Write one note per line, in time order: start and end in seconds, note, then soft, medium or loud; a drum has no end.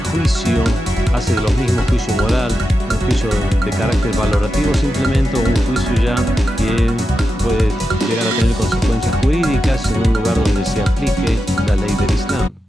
0.00 8.42 E3 medium
0.00 8.40 C#4 medium
0.00 1.90 E4 medium
0.00 8.41 F#4 medium
0.00 9.87 E5 medium
0.05 0.11 F#1 medium
0.05 0.13 G3 medium
0.05 0.09 F#4 medium
0.05 open hi-hat loud
0.15 0.21 F#1 medium
0.15 0.23 E3 loud
0.15 0.19 F#4 medium
0.15 closed hi-hat soft
0.25 0.33 F#3 medium
0.25 0.29 C#5 loud
0.25 kick loud
0.25 closed hi-hat medium
0.35 0.43 G3 medium
0.35 0.40 F#4 medium
0.35 closed hi-hat soft
0.35 high woodblock soft
0.45 0.52 F#2 medium
0.45 0.53 E3 loud
0.45 0.50 F#4 medium
0.45 open hi-hat loud
0.56 0.62 C#2 medium
0.56 0.64 F#3 medium
0.56 0.60 F#4 medium
0.56 closed hi-hat soft
0.66 0.74 G3 medium
0.66 0.70 C#5 loud
0.66 kick loud
0.66 snare loud
0.66 closed hi-hat medium
0.66 high woodblock medium
0.76 0.84 E3 loud
0.76 0.80 F#4 medium
0.76 closed hi-hat soft
0.86 0.93 F#1 medium
0.86 0.94 F#3 medium
0.86 0.91 F#4 medium
0.86 open hi-hat loud
0.96 1.03 F#1 medium
0.96 1.04 G3 medium
0.96 1.01 F#4 medium
0.96 closed hi-hat soft
1.07 1.15 E3 loud
1.07 1.11 B4 medium
1.07 kick loud
1.07 closed hi-hat medium
1.07 high woodblock soft
1.17 1.25 F#3 medium
1.17 1.21 F#4 medium
1.17 snare soft
1.17 closed hi-hat soft
1.27 1.33 F#2 medium
1.27 1.30 F#3 medium
1.27 1.31 A#4 loud
1.27 open hi-hat loud
1.37 1.44 F#1 medium
1.37 1.40 F#3 medium
1.37 1.42 F#4 medium
1.37 closed hi-hat soft
1.37 high woodblock medium
1.47 1.53 G3 loud
1.47 1.52 F#4 medium
1.47 kick loud
1.47 snare loud
1.47 closed hi-hat medium
1.58 1.66 F#4 medium
1.58 1.62 F#4 loud
1.58 closed hi-hat soft
1.68 1.74 F#2 medium
1.68 1.71 F#3 medium
1.68 1.72 F#4 medium
1.68 open hi-hat loud
1.78 1.84 F#1 medium
1.78 1.83 C#4 medium
1.78 1.82 F#4 medium
1.78 closed hi-hat soft
1.78 high woodblock soft
1.88 1.96 G3 medium
1.88 8.40 B3 medium
1.88 1.93 C#5 loud
1.88 kick loud
1.88 closed hi-hat medium
1.88 high woodblock soft
1.98 2.04 G3 medium
1.98 2.03 F#4 medium
1.98 closed hi-hat soft
2.09 2.15 F#1 loud
2.09 2.17 F#3 medium
2.09 2.13 F#4 medium
2.09 open hi-hat loud
2.19 2.25 F#1 medium
2.19 2.27 G3 medium
2.19 2.23 F#4 medium
2.19 closed hi-hat soft
2.19 high woodblock medium
2.29 2.34 G3 medium
2.29 2.33 C#5 loud
2.29 kick loud
2.29 snare loud
2.29 closed hi-hat medium
2.39 2.47 F#3 medium
2.39 2.44 F#4 medium
2.39 closed hi-hat soft
2.50 2.56 F#1 medium
2.50 2.58 G3 medium
2.50 2.54 F#4 medium
2.50 open hi-hat loud
2.60 2.66 F#1 medium
2.60 2.65 G3 medium
2.60 2.64 F#4 medium
2.60 closed hi-hat soft
2.60 high woodblock soft
2.70 2.78 F#3 medium
2.70 2.74 C#5 medium
2.70 kick loud
2.70 closed hi-hat medium
2.80 2.88 G3 medium
2.80 2.85 F#4 medium
2.80 closed hi-hat soft
2.90 2.97 F#1 medium
2.90 2.96 G3 medium
2.90 2.95 C#5 loud
2.90 open hi-hat loud
2.90 high woodblock medium
3.01 3.07 F#1 medium
3.01 3.09 F#3 medium
3.01 3.05 F#4 medium
3.01 closed hi-hat soft
3.11 3.19 G3 medium
3.11 3.15 F#4 medium
3.11 kick loud
3.11 snare loud
3.11 closed hi-hat medium
3.21 3.26 G3 medium
3.21 3.25 C#5 loud
3.21 closed hi-hat soft
3.31 3.38 F#1 loud
3.31 3.39 F#3 medium
3.31 3.36 F#4 medium
3.31 open hi-hat loud
3.31 high woodblock soft
3.41 3.48 F#1 medium
3.41 3.49 G3 medium
3.41 3.46 F#4 medium
3.52 3.57 G3 medium
3.52 3.56 B4 loud
3.52 kick loud
3.52 closed hi-hat medium
3.62 3.70 F#3 medium
3.62 3.66 C#4 medium
3.62 closed hi-hat soft
3.62 high woodblock medium
3.72 3.78 F#2 loud
3.72 3.80 G3 medium
3.72 3.76 C#4 medium
3.72 open hi-hat loud
3.82 3.89 C#2 medium
3.82 3.88 G3 medium
3.82 3.87 C#4 medium
3.82 closed hi-hat soft
3.92 4.00 F#3 medium
3.92 3.97 B4 medium
3.92 kick loud
3.92 snare loud
3.92 closed hi-hat medium
4.02 4.11 G3 medium
4.02 4.07 C#4 medium
4.02 closed hi-hat soft
4.02 high woodblock soft
4.13 4.19 F#1 medium
4.13 4.18 G3 medium
4.13 4.17 C#4 medium
4.13 open hi-hat loud
4.23 4.29 F#1 medium
4.23 4.31 F#3 medium
4.23 4.27 C#4 medium
4.23 closed hi-hat soft
4.33 4.41 G3 medium
4.33 4.38 B4 medium
4.33 kick loud
4.33 closed hi-hat medium
4.33 high woodblock medium
4.43 4.49 G3 medium
4.43 4.48 C#4 medium
4.43 closed hi-hat soft
4.54 4.60 F#1 medium
4.54 4.62 F#3 medium
4.54 4.58 C#5 medium
4.54 open hi-hat loud
4.64 4.70 F#1 medium
4.64 4.72 G3 medium
4.64 4.68 C#4 medium
4.64 closed hi-hat soft
4.74 4.79 G3 medium
4.74 4.78 C#4 medium
4.74 kick loud
4.74 snare loud
4.74 closed hi-hat medium
4.74 high woodblock soft
4.84 4.92 F#3 medium
4.84 4.89 B4 loud
4.84 closed hi-hat soft
4.94 5.01 F#1 loud
4.94 5.02 G3 medium
4.94 4.99 C#4 medium
4.94 open hi-hat loud
5.05 5.11 F#1 medium
5.05 5.10 G3 medium
5.05 5.09 C#4 medium
5.05 closed hi-hat soft
5.05 high woodblock medium
5.15 5.23 F#3 medium
5.15 5.19 B4 loud
5.15 kick loud
5.15 closed hi-hat medium
5.25 5.33 G3 medium
5.25 5.29 C#4 medium
5.25 closed hi-hat soft
5.35 5.42 F#1 loud
5.35 5.41 G3 medium
5.35 5.40 C#4 medium
5.35 open hi-hat loud
5.45 5.52 F#1 medium
5.45 5.53 F#3 medium
5.45 5.50 C#4 medium
5.45 closed hi-hat soft
5.45 high woodblock soft
5.56 5.64 G3 medium
5.56 5.60 B4 loud
5.56 kick loud
5.56 snare loud
5.56 closed hi-hat medium
5.66 5.71 G3 medium
5.66 5.70 C#4 medium
5.66 closed hi-hat soft
5.76 5.82 F#1 medium
5.76 5.84 F#3 medium
5.76 5.80 C#4 medium
5.76 open hi-hat loud
5.76 high woodblock medium
5.86 5.93 F#1 medium
5.86 5.94 G3 medium
5.86 5.91 C#4 medium
5.86 closed hi-hat soft
5.96 6.02 G3 medium
5.96 6.01 B4 medium
5.96 kick loud
5.96 closed hi-hat medium
6.07 6.15 F#3 medium
6.07 6.11 C#4 medium
6.07 closed hi-hat soft
6.17 6.23 F#1 medium
6.17 6.25 G3 medium
6.17 6.21 C#5 medium
6.17 open hi-hat loud
6.17 high woodblock soft
6.27 6.33 F#1 medium
6.27 6.32 G3 medium
6.27 6.31 C#4 medium
6.27 closed hi-hat soft
6.37 6.45 F#3 medium
6.37 6.42 C#4 medium
6.37 kick loud
6.37 snare loud
6.37 closed hi-hat medium
6.47 6.56 G3 medium
6.47 6.52 B4 medium
6.47 closed hi-hat soft
6.47 high woodblock medium
6.58 6.64 F#1 loud
6.58 6.63 G3 medium
6.58 6.62 C#4 medium
6.58 open hi-hat loud
6.68 6.74 F#1 medium
6.68 6.76 F#3 medium
6.68 6.72 C#4 medium
6.68 closed hi-hat soft
6.78 6.86 G3 medium
6.78 6.82 C#5 loud
6.78 kick loud
6.78 closed hi-hat medium
6.88 6.94 G3 medium
6.88 6.93 F#4 medium
6.88 closed hi-hat soft
6.88 high woodblock soft
6.98 7.05 F#2 medium
6.98 7.07 F#3 medium
6.98 7.03 F#4 medium
6.98 open hi-hat loud
7.09 7.15 C#2 medium
7.09 7.17 G3 medium
7.09 7.13 F#4 medium
7.09 closed hi-hat soft
7.19 7.24 G3 medium
7.19 7.23 C#5 loud
7.19 kick loud
7.19 snare loud
7.19 closed hi-hat medium
7.19 high woodblock medium
7.29 7.37 F#3 medium
7.29 7.33 F#4 medium
7.29 closed hi-hat soft
7.39 7.46 F#1 medium
7.39 7.47 G3 medium
7.39 7.44 F#4 medium
7.39 open hi-hat loud
7.49 7.56 F#1 medium
7.49 7.55 G3 medium
7.49 7.54 F#4 medium
7.49 closed hi-hat soft
7.60 7.68 F#3 medium
7.60 7.64 C#5 medium
7.60 kick loud
7.60 closed hi-hat medium
7.60 reverse cymbal medium
7.60 high woodblock soft
7.70 7.78 G3 medium
7.70 7.74 F#4 medium
7.70 snare soft
7.70 closed hi-hat soft
7.80 7.86 F#1 medium
7.80 7.83 F#3 medium
7.80 7.84 B4 loud
7.80 open hi-hat loud
7.90 7.97 F#1 medium
7.90 7.96 G3 loud
7.90 7.95 F#4 medium
7.90 closed hi-hat soft
7.90 high woodblock medium
8.01 8.06 G3 medium
8.01 8.05 F#4 medium
8.01 snare loud
8.01 closed hi-hat medium
8.11 8.14 F#3 medium
8.11 8.15 A#4 loud
8.11 closed hi-hat soft
8.21 8.29 F#3 loud
8.21 8.25 F#4 medium
8.21 open hi-hat loud
8.31 8.39 A#3 medium
8.31 8.36 F#4 medium
8.31 closed hi-hat soft
8.31 high woodblock soft
8.41 8.49 F#3 medium
8.41 12.49 B3 medium
8.41 12.49 C#4 medium
8.41 8.46 C#5 loud
8.41 kick loud
8.41 closed hi-hat medium
8.41 crash loud
8.41 impact medium
8.41 high woodblock soft
8.52 8.60 G3 medium
8.52 8.56 F#4 medium
8.52 closed hi-hat soft
8.56 12.49 F#4 medium
8.62 8.68 F#1 medium
8.62 8.67 G3 medium
8.62 8.66 F#4 medium
8.62 open hi-hat loud
8.72 8.78 F#1 medium
8.72 8.80 F#3 medium
8.72 8.76 F#4 medium
8.72 closed hi-hat soft
8.72 high woodblock medium
8.82 8.90 G3 medium
8.82 8.87 C#5 medium
8.82 kick loud
8.82 snare loud
8.82 closed hi-hat medium
8.92 8.98 G3 medium
8.92 8.97 F#4 medium
8.92 closed hi-hat soft
9.03 9.09 F#1 medium
9.03 9.11 F#3 medium
9.03 9.07 F#4 medium
9.03 open hi-hat loud
9.10 9.19 F#1 medium
9.10 9.21 G3 medium
9.10 9.17 F#4 medium
9.10 12.49 F#5 medium
9.10 closed hi-hat soft
9.10 high woodblock soft
9.23 9.28 G3 medium
9.23 9.27 C#5 medium
9.23 kick loud
9.23 closed hi-hat medium
9.33 9.41 F#3 medium
9.33 9.38 F#4 medium
9.33 closed hi-hat soft
9.43 9.50 F#1 medium
9.43 9.51 G3 medium
9.43 9.48 C#5 loud
9.43 open hi-hat loud
9.43 high woodblock medium
9.54 9.60 F#1 medium
9.54 9.59 G3 medium
9.54 9.58 F#4 medium
9.54 closed hi-hat soft
9.64 9.72 F#3 medium
9.64 9.68 F#4 medium
9.64 kick loud
9.64 snare loud
9.64 closed hi-hat medium
9.74 9.82 G3 medium
9.74 9.78 C#5 loud
9.74 closed hi-hat soft
9.84 9.91 F#1 loud
9.84 9.90 G3 medium
9.84 9.89 F#4 medium
9.84 open hi-hat loud
9.84 high woodblock soft
9.94 10.01 F#1 medium
9.94 10.02 F#3 medium
9.94 9.99 F#4 medium
9.94 closed hi-hat soft
10.05 10.13 G3 medium
10.05 10.09 B4 loud
10.05 kick loud
10.05 closed hi-hat medium
10.15 10.20 G3 medium
10.15 10.19 C#4 medium
10.15 closed hi-hat soft
10.15 high woodblock medium
10.25 10.31 F#2 loud
10.25 10.33 F#3 medium
10.25 10.29 C#4 medium
10.25 open hi-hat loud
10.35 10.42 C#2 medium
10.35 10.43 G3 medium
10.35 10.40 C#4 medium
10.35 closed hi-hat soft
10.45 10.51 G3 medium
10.45 10.50 B4 loud
10.45 kick loud
10.45 snare loud
10.45 closed hi-hat medium
10.56 10.64 F#3 medium
10.56 10.60 C#4 medium
10.56 closed hi-hat soft
10.56 high woodblock soft
10.66 10.72 F#1 medium
10.66 10.74 G3 medium
10.66 10.70 C#4 medium
10.66 open hi-hat loud
10.76 10.82 F#1 medium
10.76 10.81 G3 medium
10.76 10.80 C#4 medium
10.76 closed hi-hat soft
10.86 10.94 F#3 medium
10.86 10.91 B4 medium
10.86 kick loud
10.86 closed hi-hat medium
10.86 high woodblock medium
10.96 11.05 G3 medium
10.96 11.01 C#4 medium
10.96 closed hi-hat soft
11.07 11.13 F#1 medium
11.07 11.12 G3 medium
11.07 11.11 C#5 loud
11.07 open hi-hat loud
11.17 11.23 F#1 medium
11.17 11.25 F#3 medium
11.17 11.21 C#4 medium
11.17 closed hi-hat soft
11.27 11.35 G3 medium
11.27 11.31 C#4 medium
11.27 kick loud
11.27 snare loud
11.27 closed hi-hat medium
11.27 high woodblock soft
11.37 11.43 G3 medium
11.37 11.42 B4 loud
11.37 closed hi-hat soft
11.47 11.54 F#1 loud
11.47 11.56 F#3 medium
11.47 11.52 C#4 medium
11.47 open hi-hat loud
11.58 11.64 F#1 medium
11.58 11.66 G3 medium
11.58 11.62 C#4 medium
11.58 closed hi-hat soft
11.58 high woodblock medium
11.68 11.73 G3 medium
11.68 11.72 C#5 loud
11.68 kick loud
11.68 closed hi-hat medium
11.78 11.86 F#3 medium
11.78 11.82 F#4 medium
11.78 closed hi-hat soft
11.88 11.95 F#1 loud
11.88 11.96 G3 medium
11.88 11.93 F#4 medium
11.88 open hi-hat loud
11.98 12.05 F#1 medium
11.98 12.04 G3 medium
11.98 12.03 F#4 medium
11.98 closed hi-hat soft
11.98 high woodblock soft
12.09 12.17 F#3 medium
12.09 12.13 C#5 loud
12.09 kick loud
12.09 snare loud
12.09 closed hi-hat medium
12.19 12.27 G3 medium
12.19 12.23 F#4 medium
12.19 closed hi-hat soft
12.29 12.35 F#1 medium
12.29 12.34 G3 medium
12.29 12.33 F#4 medium
12.29 open hi-hat loud
12.29 high woodblock medium
12.39 12.46 F#1 medium
12.39 12.47 F#3 medium
12.39 12.44 F#4 medium
12.39 closed hi-hat soft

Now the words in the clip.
juicio hace de los mismos juicio moral? ¿Un juicio de carácter valorativo simplemente o un juicio ya que puede llegar a tener consecuencias jurídicas en un lugar donde se aplique la ley del Islam.